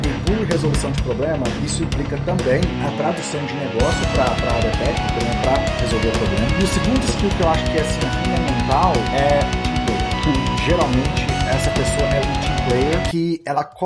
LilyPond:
<<
  \new Staff \with { instrumentName = "Lead electric guitar" } { \time 4/4 \key cis \minor \tempo 4 = 128 r1 | r1 | fis''8 e''8 e''4 gis''8 fis''4 e''8 | dis''8 cis''2 r4. |
dis''8 dis''8 fis''4 gis''4 fis''4 | fis''4. b''4. r4 | fis''8 e''8 e''4 gis''8 fis''4 e''8 | }
  \new Staff \with { instrumentName = "Distorted electric guitar" } { \clef bass \time 4/4 \key cis \minor cis,16 cis,16 e,16 cis,16 cis,16 cis,16 gis,16 cis,16 cis,16 cis,16 cis,16 cis,16 cis,16 cis,16 cis,16 cis,16 | cis,16 cis,16 cis,16 cis,16 e,16 cis,16 b,8 a,8 cis,8 fis,4 | <cis, gis, cis>8 <cis, gis, cis>8 <cis, gis, cis>8 <cis, gis, cis>8 <cis, gis, cis>8 <cis, gis, cis>8 <cis, gis, cis>8 <cis, gis, cis>8 | <cis, gis, cis>8 <cis, gis, cis>8 <cis, gis, cis>8 <cis, gis, cis>8 <cis, gis, cis>8 <cis, gis, cis>8 <cis, gis, cis>8 <cis, gis, cis>8 |
<b, fis b>8 <b, fis b>8 <b, fis b>8 <b, fis b>8 <b, fis b>8 <b, fis b>8 <b, fis b>8 <b, fis b>8 | <b, fis b>8 <b, fis b>8 <b, fis b>8 <b, fis b>8 <b, fis b>8 <b, fis b>8 <b, fis b>8 <b, fis b>8 | <fis, cis fis>8 <fis, cis fis>8 <fis, cis fis>8 <fis, cis fis>8 <fis, cis fis>8 <fis, cis fis>8 <fis, cis fis>8 <fis, cis fis>8 | }
  \new Staff \with { instrumentName = "Fingered electric bass" } { \clef bass \time 4/4 \key cis \minor cis,,16 cis,,16 e,,16 cis,,16 cis,,16 cis,,16 gis,,16 cis,,16 cis,,16 cis,,16 cis,,16 cis,,16 cis,,16 cis,,16 cis,,16 cis,,16 | cis,,16 cis,,16 cis,,16 cis,,16 e,,16 cis,,16 b,,8 r2 | cis,,8 cis,,8 cis,,8 cis,,8 cis,,8 cis,,8 cis,8 cis,,8 | cis,,8 cis,,8 cis,,8 cis,,8 cis,,8 cis,,8 cis,,8 cis,,8 |
b,,8 b,,8 b,,8 b,,8 b,,8 b,,8 b,,8 b,,8 | b,,8 b,,8 b,,8 b,,8 b,,8 b,,8 b,,8 e,,8 | fis,,8 fis,,8 fis,,8 fis,,8 fis,,8 fis,,8 fis,8 fis,,8 | }
  \new DrumStaff \with { instrumentName = "Drums" } \drummode { \time 4/4 <bd rb>8 bd8 <rb sn>8 bd8 <bd rb>4 <rb sn>4 | <bd rb>4 <rb sn>8 bd8 r4 r4 | <cymc bd>16 bd16 <bd cymr>16 bd16 <bd cymr sn>16 bd16 <bd cymr>16 bd16 <bd cymr>16 bd16 <bd cymr>16 bd16 <bd cymr sn>16 bd16 <bd cymr>16 bd16 | <bd cymr>16 bd16 <bd cymr>16 bd16 <bd cymr sn>16 bd16 <bd cymr>16 bd16 <bd cymr>16 bd16 <bd cymr>16 bd16 <bd cymr sn>16 bd16 <bd cymr>16 bd16 |
<bd cymr>16 bd16 <bd cymr>16 bd16 <bd cymr sn>16 bd16 <bd cymr>16 bd16 <bd cymr>16 bd16 <bd cymr>16 bd16 <bd cymr sn>16 bd16 <bd cymr>16 bd16 | <bd cymr>16 bd16 <bd cymr>16 bd16 <bd cymr sn>16 bd16 <bd cymr>16 bd16 <bd cymr>16 bd16 <bd cymr>16 bd16 <bd cymr sn>16 bd16 <bd cymr>16 bd16 | <cymc bd>16 bd16 <bd cymr>16 bd16 <bd cymr sn>16 bd16 <bd cymr>16 bd16 <bd cymr>16 bd16 <bd cymr>16 bd16 <bd cymr sn>16 bd16 <bd cymr>16 bd16 | }
>>